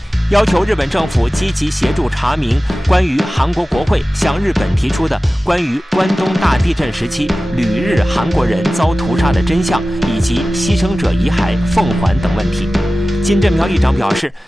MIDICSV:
0, 0, Header, 1, 4, 480
1, 0, Start_track
1, 0, Key_signature, -1, "minor"
1, 0, Tempo, 681818
1, 810, Time_signature, 4, 2, 24, 8
1, 10002, End_track
2, 0, Start_track
2, 0, Title_t, "Ambient pad"
2, 0, Program_c, 0, 92
2, 4646, Note_on_c, 0, 53, 75
2, 4647, Note_on_c, 0, 64, 71
2, 4649, Note_on_c, 0, 72, 85
2, 6551, Note_off_c, 0, 72, 0
2, 6573, Note_on_c, 0, 74, 81
2, 8460, Note_off_c, 0, 53, 0
2, 8460, Note_off_c, 0, 64, 0
2, 8472, Note_off_c, 0, 74, 0
2, 8490, Note_on_c, 0, 65, 74
2, 8490, Note_on_c, 0, 70, 85
2, 8493, Note_on_c, 0, 55, 78
2, 10002, Note_off_c, 0, 55, 0
2, 10002, Note_off_c, 0, 65, 0
2, 10002, Note_off_c, 0, 70, 0
2, 10002, End_track
3, 0, Start_track
3, 0, Title_t, "808-style bass"
3, 0, Program_c, 1, 38
3, 91, Note_on_c, 1, 33, 77
3, 549, Note_off_c, 1, 33, 0
3, 568, Note_on_c, 1, 26, 97
3, 782, Note_off_c, 1, 26, 0
3, 808, Note_on_c, 1, 31, 91
3, 1267, Note_off_c, 1, 31, 0
3, 1290, Note_on_c, 1, 31, 88
3, 1988, Note_off_c, 1, 31, 0
3, 2014, Note_on_c, 1, 36, 98
3, 2124, Note_off_c, 1, 36, 0
3, 2616, Note_on_c, 1, 26, 94
3, 2716, Note_off_c, 1, 26, 0
3, 2728, Note_on_c, 1, 31, 99
3, 3187, Note_off_c, 1, 31, 0
3, 3210, Note_on_c, 1, 31, 85
3, 3908, Note_off_c, 1, 31, 0
3, 4541, Note_on_c, 1, 34, 86
3, 4638, Note_off_c, 1, 34, 0
3, 4649, Note_on_c, 1, 26, 91
3, 5108, Note_off_c, 1, 26, 0
3, 5134, Note_on_c, 1, 26, 96
3, 5830, Note_off_c, 1, 26, 0
3, 5858, Note_on_c, 1, 31, 97
3, 5966, Note_off_c, 1, 31, 0
3, 6462, Note_on_c, 1, 33, 91
3, 6559, Note_off_c, 1, 33, 0
3, 7051, Note_on_c, 1, 26, 92
3, 7749, Note_off_c, 1, 26, 0
3, 7775, Note_on_c, 1, 33, 76
3, 8231, Note_off_c, 1, 33, 0
3, 8250, Note_on_c, 1, 26, 101
3, 8463, Note_off_c, 1, 26, 0
3, 8492, Note_on_c, 1, 31, 99
3, 8949, Note_off_c, 1, 31, 0
3, 8970, Note_on_c, 1, 31, 93
3, 9668, Note_off_c, 1, 31, 0
3, 9692, Note_on_c, 1, 36, 95
3, 9803, Note_off_c, 1, 36, 0
3, 10002, End_track
4, 0, Start_track
4, 0, Title_t, "Drums"
4, 90, Note_on_c, 9, 51, 65
4, 160, Note_off_c, 9, 51, 0
4, 329, Note_on_c, 9, 51, 83
4, 335, Note_on_c, 9, 38, 111
4, 399, Note_off_c, 9, 51, 0
4, 406, Note_off_c, 9, 38, 0
4, 570, Note_on_c, 9, 51, 64
4, 640, Note_off_c, 9, 51, 0
4, 703, Note_on_c, 9, 38, 45
4, 773, Note_off_c, 9, 38, 0
4, 806, Note_on_c, 9, 36, 104
4, 806, Note_on_c, 9, 51, 86
4, 877, Note_off_c, 9, 36, 0
4, 877, Note_off_c, 9, 51, 0
4, 939, Note_on_c, 9, 38, 36
4, 1009, Note_off_c, 9, 38, 0
4, 1045, Note_on_c, 9, 51, 63
4, 1115, Note_off_c, 9, 51, 0
4, 1175, Note_on_c, 9, 51, 42
4, 1246, Note_off_c, 9, 51, 0
4, 1285, Note_on_c, 9, 51, 76
4, 1291, Note_on_c, 9, 38, 100
4, 1355, Note_off_c, 9, 51, 0
4, 1362, Note_off_c, 9, 38, 0
4, 1526, Note_on_c, 9, 51, 67
4, 1597, Note_off_c, 9, 51, 0
4, 1765, Note_on_c, 9, 51, 84
4, 1766, Note_on_c, 9, 36, 103
4, 1836, Note_off_c, 9, 36, 0
4, 1836, Note_off_c, 9, 51, 0
4, 1899, Note_on_c, 9, 38, 54
4, 1969, Note_off_c, 9, 38, 0
4, 2003, Note_on_c, 9, 51, 65
4, 2074, Note_off_c, 9, 51, 0
4, 2242, Note_on_c, 9, 51, 86
4, 2249, Note_on_c, 9, 38, 112
4, 2313, Note_off_c, 9, 51, 0
4, 2319, Note_off_c, 9, 38, 0
4, 2372, Note_on_c, 9, 36, 92
4, 2443, Note_off_c, 9, 36, 0
4, 2484, Note_on_c, 9, 51, 66
4, 2555, Note_off_c, 9, 51, 0
4, 2618, Note_on_c, 9, 38, 46
4, 2689, Note_off_c, 9, 38, 0
4, 2724, Note_on_c, 9, 51, 86
4, 2726, Note_on_c, 9, 36, 99
4, 2794, Note_off_c, 9, 51, 0
4, 2796, Note_off_c, 9, 36, 0
4, 2964, Note_on_c, 9, 51, 71
4, 2971, Note_on_c, 9, 38, 96
4, 3035, Note_off_c, 9, 51, 0
4, 3041, Note_off_c, 9, 38, 0
4, 3205, Note_on_c, 9, 51, 74
4, 3212, Note_on_c, 9, 38, 94
4, 3276, Note_off_c, 9, 51, 0
4, 3282, Note_off_c, 9, 38, 0
4, 3333, Note_on_c, 9, 36, 90
4, 3404, Note_off_c, 9, 36, 0
4, 3446, Note_on_c, 9, 51, 66
4, 3452, Note_on_c, 9, 38, 44
4, 3516, Note_off_c, 9, 51, 0
4, 3522, Note_off_c, 9, 38, 0
4, 3572, Note_on_c, 9, 51, 43
4, 3642, Note_off_c, 9, 51, 0
4, 3685, Note_on_c, 9, 46, 75
4, 3687, Note_on_c, 9, 36, 106
4, 3756, Note_off_c, 9, 46, 0
4, 3758, Note_off_c, 9, 36, 0
4, 3927, Note_on_c, 9, 51, 61
4, 3997, Note_off_c, 9, 51, 0
4, 4166, Note_on_c, 9, 51, 67
4, 4172, Note_on_c, 9, 38, 90
4, 4227, Note_off_c, 9, 51, 0
4, 4227, Note_on_c, 9, 51, 67
4, 4234, Note_off_c, 9, 38, 0
4, 4234, Note_on_c, 9, 38, 84
4, 4289, Note_off_c, 9, 51, 0
4, 4289, Note_on_c, 9, 51, 68
4, 4296, Note_off_c, 9, 38, 0
4, 4296, Note_on_c, 9, 38, 79
4, 4348, Note_off_c, 9, 51, 0
4, 4348, Note_on_c, 9, 51, 62
4, 4354, Note_off_c, 9, 38, 0
4, 4354, Note_on_c, 9, 38, 82
4, 4406, Note_off_c, 9, 51, 0
4, 4406, Note_on_c, 9, 51, 59
4, 4412, Note_off_c, 9, 38, 0
4, 4412, Note_on_c, 9, 38, 80
4, 4469, Note_off_c, 9, 51, 0
4, 4469, Note_on_c, 9, 51, 68
4, 4475, Note_off_c, 9, 38, 0
4, 4475, Note_on_c, 9, 38, 82
4, 4532, Note_off_c, 9, 51, 0
4, 4532, Note_on_c, 9, 51, 55
4, 4539, Note_off_c, 9, 38, 0
4, 4539, Note_on_c, 9, 38, 77
4, 4587, Note_off_c, 9, 51, 0
4, 4587, Note_on_c, 9, 51, 62
4, 4593, Note_off_c, 9, 38, 0
4, 4593, Note_on_c, 9, 38, 77
4, 4645, Note_off_c, 9, 51, 0
4, 4645, Note_on_c, 9, 51, 84
4, 4647, Note_on_c, 9, 36, 105
4, 4663, Note_off_c, 9, 38, 0
4, 4716, Note_off_c, 9, 51, 0
4, 4718, Note_off_c, 9, 36, 0
4, 4781, Note_on_c, 9, 38, 37
4, 4852, Note_off_c, 9, 38, 0
4, 4886, Note_on_c, 9, 51, 59
4, 4956, Note_off_c, 9, 51, 0
4, 5016, Note_on_c, 9, 51, 40
4, 5086, Note_off_c, 9, 51, 0
4, 5130, Note_on_c, 9, 51, 77
4, 5137, Note_on_c, 9, 38, 112
4, 5201, Note_off_c, 9, 51, 0
4, 5207, Note_off_c, 9, 38, 0
4, 5371, Note_on_c, 9, 51, 65
4, 5441, Note_off_c, 9, 51, 0
4, 5611, Note_on_c, 9, 36, 101
4, 5613, Note_on_c, 9, 51, 81
4, 5682, Note_off_c, 9, 36, 0
4, 5683, Note_off_c, 9, 51, 0
4, 5744, Note_on_c, 9, 38, 54
4, 5814, Note_off_c, 9, 38, 0
4, 5851, Note_on_c, 9, 51, 64
4, 5922, Note_off_c, 9, 51, 0
4, 6089, Note_on_c, 9, 51, 83
4, 6095, Note_on_c, 9, 38, 114
4, 6160, Note_off_c, 9, 51, 0
4, 6166, Note_off_c, 9, 38, 0
4, 6217, Note_on_c, 9, 36, 96
4, 6287, Note_off_c, 9, 36, 0
4, 6330, Note_on_c, 9, 51, 65
4, 6400, Note_off_c, 9, 51, 0
4, 6466, Note_on_c, 9, 38, 47
4, 6537, Note_off_c, 9, 38, 0
4, 6571, Note_on_c, 9, 36, 100
4, 6572, Note_on_c, 9, 51, 81
4, 6641, Note_off_c, 9, 36, 0
4, 6643, Note_off_c, 9, 51, 0
4, 6814, Note_on_c, 9, 51, 62
4, 6820, Note_on_c, 9, 38, 41
4, 6884, Note_off_c, 9, 51, 0
4, 6890, Note_off_c, 9, 38, 0
4, 7053, Note_on_c, 9, 51, 79
4, 7059, Note_on_c, 9, 38, 111
4, 7123, Note_off_c, 9, 51, 0
4, 7129, Note_off_c, 9, 38, 0
4, 7178, Note_on_c, 9, 36, 92
4, 7248, Note_off_c, 9, 36, 0
4, 7294, Note_on_c, 9, 51, 67
4, 7300, Note_on_c, 9, 38, 42
4, 7364, Note_off_c, 9, 51, 0
4, 7370, Note_off_c, 9, 38, 0
4, 7419, Note_on_c, 9, 51, 41
4, 7490, Note_off_c, 9, 51, 0
4, 7530, Note_on_c, 9, 36, 98
4, 7531, Note_on_c, 9, 46, 75
4, 7601, Note_off_c, 9, 36, 0
4, 7601, Note_off_c, 9, 46, 0
4, 7773, Note_on_c, 9, 51, 64
4, 7844, Note_off_c, 9, 51, 0
4, 8009, Note_on_c, 9, 51, 90
4, 8015, Note_on_c, 9, 38, 112
4, 8079, Note_off_c, 9, 51, 0
4, 8085, Note_off_c, 9, 38, 0
4, 8252, Note_on_c, 9, 51, 68
4, 8322, Note_off_c, 9, 51, 0
4, 8384, Note_on_c, 9, 38, 49
4, 8454, Note_off_c, 9, 38, 0
4, 8490, Note_on_c, 9, 36, 102
4, 8490, Note_on_c, 9, 51, 86
4, 8560, Note_off_c, 9, 36, 0
4, 8560, Note_off_c, 9, 51, 0
4, 8622, Note_on_c, 9, 38, 38
4, 8692, Note_off_c, 9, 38, 0
4, 8727, Note_on_c, 9, 51, 65
4, 8797, Note_off_c, 9, 51, 0
4, 8858, Note_on_c, 9, 51, 39
4, 8928, Note_off_c, 9, 51, 0
4, 8969, Note_on_c, 9, 51, 83
4, 8976, Note_on_c, 9, 38, 108
4, 9040, Note_off_c, 9, 51, 0
4, 9046, Note_off_c, 9, 38, 0
4, 9211, Note_on_c, 9, 51, 67
4, 9281, Note_off_c, 9, 51, 0
4, 9450, Note_on_c, 9, 36, 102
4, 9450, Note_on_c, 9, 51, 80
4, 9520, Note_off_c, 9, 51, 0
4, 9521, Note_off_c, 9, 36, 0
4, 9585, Note_on_c, 9, 38, 56
4, 9655, Note_off_c, 9, 38, 0
4, 9691, Note_on_c, 9, 51, 64
4, 9762, Note_off_c, 9, 51, 0
4, 9929, Note_on_c, 9, 51, 91
4, 9936, Note_on_c, 9, 38, 108
4, 10000, Note_off_c, 9, 51, 0
4, 10002, Note_off_c, 9, 38, 0
4, 10002, End_track
0, 0, End_of_file